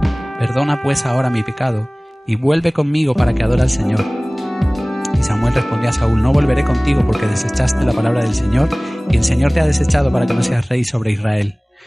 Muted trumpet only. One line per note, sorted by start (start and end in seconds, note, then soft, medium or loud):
0.00 2.40 G4 loud
4.39 4.80 F#4 medium
4.78 5.19 G4 loud
5.18 6.35 A4 loud
6.36 7.16 F#4 loud
7.15 7.95 E4 medium
7.94 8.32 F#4 medium
8.33 9.07 E4 medium